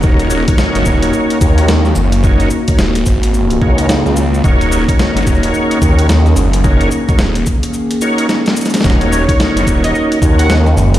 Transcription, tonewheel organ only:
X:1
M:4/4
L:1/16
Q:"Swing 16ths" 1/4=109
K:Ebm
V:1 name="Tonewheel organ"
[EGBd]3 [EGBd]6- [EGBd] [EGBd]2 z4 | [EGBd]2 z [EGBd] z6 [EGBd]2 z4 | [EGBd]3 [EGBd]6- [EGBd] [EGBd]2 z4 | [EGBd]2 z [EGBd] z6 [EGBd]2 z4 |
[EGBd]3 [EGBd]6- [EGBd] [EGBd]2 z4 |]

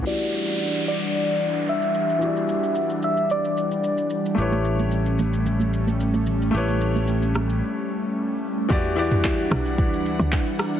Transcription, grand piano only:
X:1
M:4/4
L:1/8
Q:1/4=111
K:Edor
V:1 name="Grand piano"
[E,EFGd]8 | [E,EFGd]8 | [A,EGBc]8 | [A,EGBc]8 |
[E,EFGd] [E,EFGd]3 z4 |]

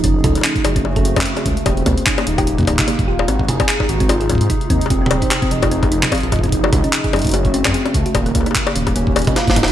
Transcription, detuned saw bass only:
X:1
M:4/4
L:1/16
Q:"Swing 16ths" 1/4=148
K:Gblyd
V:1 name="Detuned saw bass" clef=bass
G,,,2 D,, z3 G,,, G,,,4 G,, z2 D,, z | E,,,2 D,, z3 E,,, E,,,3 E,,, z2 =G,,, E,,,2 | A,,,2 G,,, z3 A,,, A,,,4 A,, z2 E,, z | F,,,2 E,,, z3 F,,, F,,,3 F,,, z2 B,,, F,,,2 |
G,,,2 D,, z3 G,,, G,,,4 G,, z2 D,, z | E,,,2 D,, z3 E,,, E,,,3 E,,, z2 =G,,, E,,,2 |]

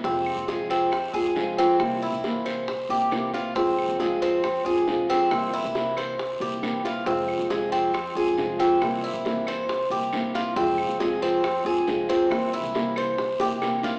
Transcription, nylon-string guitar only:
X:1
M:4/4
L:1/8
Q:1/4=137
K:Fm
V:1 name="Nylon-string guitar"
[C,F,A,CF]2 [C,F,A,CF]2 z [A,CF] [C,F,A,CF] [A,CF] | [C,=E,B,C=E]2 [C,E,B,CE]2 z [B,CE] [C,E,B,CE] [B,CE] | [C,F,A,CF]2 [C,F,A,CF]2 z [A,CF] [C,F,A,CF] [A,CF] | [C,=E,B,C=E]2 [C,E,B,CE]2 z [B,CE] [C,E,B,CE] [B,CE] |
[C,F,A,CF]2 [C,F,A,CF]2 z [A,CF] [C,F,A,CF] [A,CF] | [C,=E,B,C=E]2 [C,E,B,CE]2 z [B,CE] [C,E,B,CE] [B,CE] | [C,F,A,CF]2 [C,F,A,CF]2 z [A,CF] [C,F,A,CF] [A,CF] | [C,=E,B,C=E]2 [C,E,B,CE]2 z [B,CE] [C,E,B,CE] [B,CE] |]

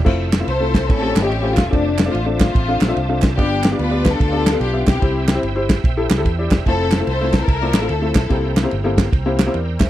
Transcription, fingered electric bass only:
X:1
M:4/4
L:1/8
Q:"Swing" 1/4=146
K:F
V:1 name="Fingered electric bass" clef=bass
F,,,2 C,,2 A,,, G,,, A,,, E,,, | F,,,2 A,,,2 A,,, B,,, C,,2 | G,,,2 D,,2 D,,2 =B,,, B,,, | C,,2 G,,,2 B,,, C,, E,, E,,, |
F,,,2 C,,2 C,, A,,, D,, =B,,, | C,,2 G,,,2 C,,2 E,, E,,, |]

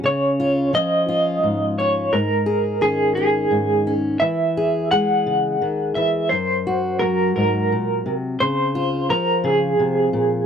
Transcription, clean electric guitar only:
X:1
M:6/8
L:1/8
Q:3/8=57
K:Db
V:1 name="Clean electric guitar"
d2 e3 d | B2 A A2 z | =e2 g3 e | c2 B B2 z |
c2 B A3 |]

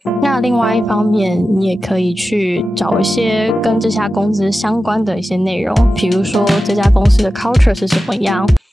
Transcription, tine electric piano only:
X:1
M:4/4
L:1/16
Q:"Swing 16ths" 1/4=84
K:Gm
V:1 name="Tine electric piano" clef=bass
[B,,G,A,F]3 [B,,G,A,F]8- [B,,G,A,F]2 z [B,,G,A,F]2 | [G,,E,G,B,F]3 [G,,E,G,B,F]12 z | [B,,G,A,F]3 [B,,G,A,F]8- [B,,G,A,F]2 z [B,,G,A,F]2 |]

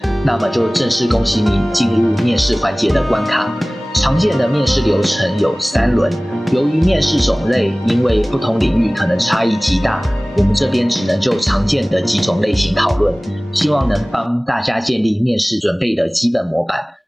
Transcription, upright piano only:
X:1
M:4/4
L:1/16
Q:"Swing 16ths" 1/4=84
K:Gm
V:1 name="Upright piano" clef=bass
[D,F,G,B,F]3 [B,,F,G,B,F]4 [D,F,G,B,F]6 z [D,F,G,B,F]2 | [C,E,G,B,E]6 z [C,E,G,B,E]4 [C,E,G,B,E]4 z | [D,F,G,B,F]3 [D,F,G,B,F]4 [D,F,G,B,F]6 z [D,F,G,B,F]2 | [C,E,G,B,E]6 z [C,E,G,B,E]4 [C,E,G,B,E]4 z |
[D,F,G,B,F]3 [D,F,G,B,F]4 [D,F,G,B,F]6 z [D,F,G,B,F]2 |]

